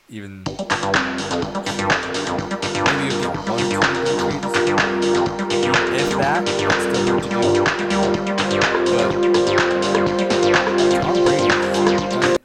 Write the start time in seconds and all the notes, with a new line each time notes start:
0.46 G2 G3 F4 A#4, kick, closed hi-hat
0.59 G3, closed hi-hat
0.70 G1 G2 A#4, clap, closed hi-hat, open hi-hat
0.83 G2, closed hi-hat
0.94 F2, kick, snare, clap, closed hi-hat
1.15 G1 G2 G5, open hi-hat
1.19 closed hi-hat
1.31 F2, snare, closed hi-hat
1.42 G2, kick, closed hi-hat
1.55 G3, closed hi-hat
1.66 G1 G2, closed hi-hat, open hi-hat
1.79 G2, closed hi-hat
1.90 F2, kick, snare, clap, closed hi-hat
2.03 G1, closed hi-hat
2.14 G1 G2, snare, closed hi-hat, open hi-hat
2.27 F2, closed hi-hat
2.38 G2, kick, closed hi-hat
2.51 G3, closed hi-hat
2.62 G1 G2, snare, closed hi-hat, open hi-hat
2.75 G2, closed hi-hat
2.86 F2, kick, snare, clap, closed hi-hat
2.98 closed hi-hat
3.10 G1 G2, snare, closed hi-hat, open hi-hat
3.23 F2, closed hi-hat
3.34 G2, kick, open hi-hat
3.47 G3, closed hi-hat
3.58 G1 G2, closed hi-hat, open hi-hat
3.71 G2, closed hi-hat
3.82 F2, kick, snare, clap, closed hi-hat
3.95 G1, snare, closed hi-hat
4.05 G1 G2, closed hi-hat, open hi-hat
4.18 F2, snare, closed hi-hat
4.30 G2, kick, closed hi-hat
4.43 G3, closed hi-hat
4.54 G1 G2, clap, closed hi-hat, open hi-hat
4.67 G2, closed hi-hat
4.78 F2, kick, snare, clap, closed hi-hat
5.02 G1 G2, closed hi-hat, open hi-hat
5.15 F2, snare, closed hi-hat
5.26 G2, kick, closed hi-hat
5.39 G3, closed hi-hat
5.50 G1 G2, closed hi-hat, open hi-hat
5.63 G2, closed hi-hat
5.74 F2, kick, snare, clap, closed hi-hat
5.87 G1, closed hi-hat
5.98 G1 G2, snare, closed hi-hat, open hi-hat
6.11 F2, closed hi-hat
6.22 G2, kick, closed hi-hat
6.35 G3, closed hi-hat
6.46 G1 G2, snare, closed hi-hat, open hi-hat
6.59 G2, closed hi-hat
6.70 F2, kick, snare, clap, closed hi-hat
6.83 closed hi-hat
6.94 G1 G2, snare, closed hi-hat, open hi-hat
7.07 F2, closed hi-hat
7.18 G2, kick, open hi-hat
7.31 G3, closed hi-hat
7.42 G2, closed hi-hat, open hi-hat
7.55 G2, closed hi-hat
7.66 G2, kick, snare, clap, closed hi-hat
7.79 G1 G3, closed hi-hat
7.90 D2 G3, closed hi-hat, open hi-hat
8.02 F2, snare, closed hi-hat
8.14 G2 C5, kick, closed hi-hat
8.27 G3, closed hi-hat
8.38 G1 G2, clap, closed hi-hat, open hi-hat
8.51 G2, closed hi-hat
8.61 F2, kick, snare, clap, closed hi-hat
8.75 cross-stick
8.86 G1 G2, closed hi-hat, open hi-hat
8.99 F2, snare, closed hi-hat
9.10 G2, kick, closed hi-hat
9.23 G3, closed hi-hat
9.34 G1 G2, cross-stick, closed hi-hat, open hi-hat
9.47 G2, closed hi-hat
9.58 F2, kick, snare, clap, closed hi-hat
9.71 G1, closed hi-hat
9.82 G1 G2, snare, closed hi-hat, open hi-hat
9.95 F2, cross-stick, closed hi-hat
10.01 F5
10.06 G2, kick, closed hi-hat
10.19 G3, closed hi-hat
10.30 G1 G2, snare, closed hi-hat, open hi-hat
10.43 G2, closed hi-hat
10.54 F2, kick, snare, clap, closed hi-hat
10.67 cross-stick, closed hi-hat
10.78 G1 G2, snare, closed hi-hat, open hi-hat
10.91 F2, closed hi-hat
11.02 G2, kick, open hi-hat
11.15 G3, closed hi-hat
11.26 G1 G2, cross-stick, closed hi-hat, open hi-hat
11.38 G2, closed hi-hat
11.50 F2, kick, snare, clap, closed hi-hat
11.63 G1, snare, closed hi-hat
11.74 G1 G2, closed hi-hat, open hi-hat
11.87 F2, cross-stick, snare, closed hi-hat
11.98 G2, kick, closed hi-hat
12.11 G3, closed hi-hat
12.22 G1 G2, clap, closed hi-hat, open hi-hat